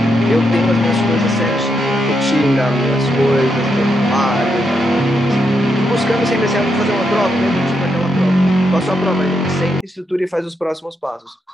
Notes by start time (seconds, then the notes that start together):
Already playing: A#2 G#3 C#4 G#4
0.21 G#3
0.52 C#4
0.84 G#4
1.16 G#3
1.48 C#4
1.79 G#4
2.11 C#4
2.42 C#3
2.74 G#3
3.07 B3
3.38 F4
3.71 G#3
4.03 B3
4.35 F4
4.67 B3
4.99 C#3
5.30 G#3
5.63 B3
5.95 F4
6.27 G#3
6.58 B3
6.90 F4
7.21 B3
7.52 F#2 C#3 F#3
8.15 F#2 C#3 F#3
8.48 C#3 F#3
8.79 F#2 C#3 F#3
9.43 F#2 C#3 F#3